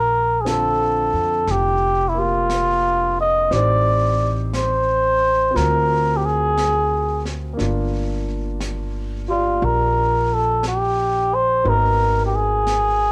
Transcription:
Already playing: A#1 A#4
0.41 C4 G#4
0.46 D3 F4 A4, brush sweep, snare, hi-hat pedal
1.13 F2
1.47 F1 G4, brush sweep, snare
2.09 E4
2.14 A#3 G4
2.19 F4
2.50 brush sweep, snare, hi-hat pedal
3.21 D#5
3.51 A1 C4 D#4 G4 D5, brush sweep, snare
3.55 C5
4.53 C5, brush sweep, snare, hi-hat pedal
5.51 C4 F4
5.56 D2 F#4 A#4, brush sweep, snare
5.62 A#4
6.17 G4
6.25 G#4
6.57 brush sweep, snare, hi-hat pedal
7.25 snare
7.53 A#3 D4
7.59 G1 F4, brush sweep, snare
8.60 brush sweep, snare, hi-hat pedal
9.28 F4 G4 D5
9.61 A#1 A#4, brush sweep
10.34 A4
10.63 brush sweep, snare, hi-hat pedal
10.68 G4
11.35 C5
11.64 G#1 B3 D#4 F#4 A#4, brush sweep
11.69 A#4
12.26 G4
12.35 G#4
12.67 brush sweep, snare, hi-hat pedal

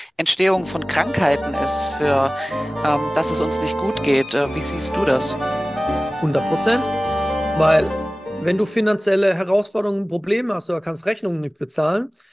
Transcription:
0.54 G1 G2 D3 G3 A#3 A#5
0.59 G4
0.99 D#5
1.06 A#4 D5
1.28 D2 D3 G3 A#3 G4
1.42 D5 F#5
1.54 D5 G5
1.92 F#5 A5
2.02 G1 G2 D3 G3 A#3 G4 G5 A#5
2.27 D5 F#5
2.39 D#5 G5
2.48 A1 A2 D#3 A3 C4 C5 D#5 C6
2.53 A4
2.75 A#4 D5
2.87 A4 C5
3.21 D#1 D#2 D#3 A3 C4
3.25 A4
3.94 A1 A2 D#3 A3 C4 A4 D#6
4.41 D2 D3 F#3 A3 C4 D4 F#4 D6
4.92 A4 D5 A5
5.13 A1 A2 D3 F#3 A3 C4 D4
5.17 F#4
5.29 C5 D#5
5.40 D5 F#5
5.76 D#5 G5
5.85 D2 D3 F#3 A3 C4 D4 F#4
6.10 F1 F#5 A5
6.17 E2
6.22 F2
6.28 F#2
6.32 G1 G2 D3 G3 A#3 D4 G4 D5 G5 A#5
6.82 A4 C6
6.94 A#4
7.05 D2 D3 G3 A#3 D4 G4 A#5
7.30 C5 C6
7.55 A#5
7.66 D5
7.78 D2 D3 F#3 A3 C4 D4 F#4 A5
7.90 C5
8.26 G1 G2 G3 A#3 D4 G4 A#4 A#5

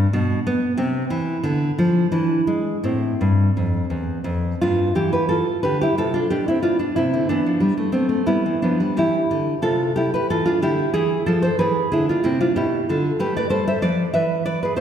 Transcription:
0.13 B2 D4
0.47 B3
0.77 C3 C4
1.10 E3
1.43 D3 B3
1.78 F3
2.12 E3 D4
2.47 G#3
2.84 A2 C4
3.21 G2
3.57 F2
3.90 E2
4.24 F2
4.61 G2 D4 F4
4.95 E3 E4 G4
5.13 G4 B4
5.29 F4 A4
5.63 D3 G4 B4
5.81 E4 G4
5.98 C3 F4 A4
6.14 D4 F4
6.30 B2 D4 G4
6.48 C4 E4
6.62 D4 F4
6.79 B3 D4
6.96 C3 C4 E4
7.14 D3
7.29 E3 B3 D4
7.46 F3
7.60 G3
7.77 A3
7.92 A3 B3 C4
8.09 A3
8.26 G3 B3 E4
8.46 E3
8.62 F3 B3 D4
8.80 G3
8.97 E3 E4 G4
9.31 D3
9.62 C3 F4 A4
9.96 E4 G4
10.14 G4 B4
10.30 E3 F4 A4
10.46 D4 F4
10.62 D3 E4 G4
10.94 E3 E4 G#4
11.26 F3 F4 A4
11.42 A4 C5
11.59 E3 G#4 B4
11.92 D3 E4 G#4
12.09 D4 F4
12.23 C3 C4 E4
12.41 D4 F4
12.56 B2 E4 G4
12.89 D3 F4 A4
13.19 A3 G4 B4
13.37 B4 D5
13.50 G3 A4 C5
13.68 C5 E5
13.82 F3 B4 D5
14.14 E3 B4 E5
14.46 B4 D5
14.63 G#4 B4
14.76 A3 C5

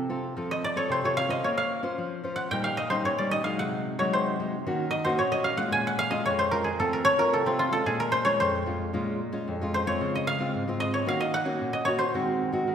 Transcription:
Already playing: C3 A4 C5
0.09 C4 F4 A4
0.36 F3 C4 F4 A4
0.51 D#5
0.64 D5
0.76 C4 F4 A4 C#5
0.89 C3 C5
1.04 C4 F4 A4 C#5
1.17 F5
1.28 C#4 F4 C5 D#5
1.44 A#3 C#5
1.58 F5
1.83 C#4 F4 C5
1.98 F3
2.24 C#4 F4 C5
2.36 F#5
2.51 A#2 G3 C#4 D#4 G5
2.64 F5
2.77 D#5
2.90 G3 C#4 D#4 C5
3.05 A#2 C#5
3.18 G3 C#4 D#4 D5
3.31 D#5
3.44 F#3 G#3 D#4 F5
3.59 C3 F#5
3.99 F#3 G#3 D#4 C#5
4.13 C3 C5
4.40 F#3 G#3 D#4
4.66 D#3 A#3 C#4 F#4
4.91 D#5
5.05 A#3 C#4 F#4 C5
5.19 A#2 C#5
5.32 A#3 C#4 F#4 D#5
5.44 F5
5.57 G#3 C#4 F4 F#5
5.72 A#2 G#5
5.87 F#5
5.99 F5
6.10 G#3 C#4 F4 D#5
6.26 F2 C#5
6.39 C5
6.51 G#3 C#4 F4 A#4
6.64 G#4
6.80 F3 A3 C4 F4 A4
6.93 A#4
7.05 C#5
7.18 A3 C4 F4 A#4
7.33 C3 A4
7.46 A3 C4 F4
7.59 F4
7.71 G#3 C#4 F4 A4
7.86 A#2 G#4
8.00 A#4
8.12 C5
8.25 G#3 C#4 F4 C#5
8.40 F2 C5
8.66 G#3 C#4 F4
8.93 A#2 G#3 C#4 F4
9.32 G#3 C#4 F4
9.48 F2
9.61 G#3 C#4 F4
9.74 C5
9.86 G#3 C4 F4 C#5
10.01 C#3
10.15 D#5
10.27 F5
10.39 G#3 C4 F4
10.54 G#2
10.68 G#3 C4 F4
10.80 D#5
10.94 C#5
11.06 D#3 A#3 C#4 F#4 F5
11.21 D#5
11.34 F#5
11.45 A#3 C#4 F#4
11.61 A#2
11.73 D#5
11.85 A#3 C#4 F#4 C#5
11.99 C5
12.14 D#3 G#3 C4 F#4
12.52 G#3 C4 F#4
12.67 D#3

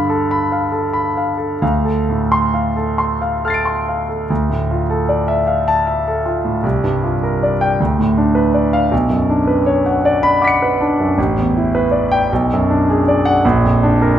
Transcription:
Already playing: G2 D3 A4 F5 B5
0.09 A4
0.31 B5
0.52 F5
0.72 A4
0.93 B5
1.17 F5
1.37 A4
1.62 D2 F5
1.85 A4
2.09 A2
2.32 C6
2.54 F5
2.76 A4
2.98 C6
3.22 F5
3.45 A4 F6 A6
3.50 C7
3.54 D7
3.65 C6
3.88 F5
4.09 A4
4.30 D2
4.50 A2
4.71 F4
4.90 A4
5.09 D5
5.28 E5
5.47 F5
5.68 A5
5.87 E5
6.08 A4
6.26 F4
6.45 A2
6.63 C2
6.84 G2
7.04 F4
7.23 A#4
7.43 D5
7.61 G5
7.80 D2
7.99 A2
8.17 D4
8.35 B4
8.54 D5
8.73 F5
8.92 B1
9.10 F#2
9.30 D4
9.47 B4
9.66 C#5
9.86 F#5
10.05 D5
10.23 B5
10.42 F#5 D6 B6
10.47 C#7
10.62 B4
10.81 D4
11.00 F#2
11.18 A1
11.38 E2
11.57 E4
11.75 B4
11.91 D5
12.12 G5
12.33 B1
12.53 F#2
12.70 D4
12.89 G#4
13.08 D5
13.25 F#5
13.45 A#1
13.64 F2
13.83 D4
14.02 A#4

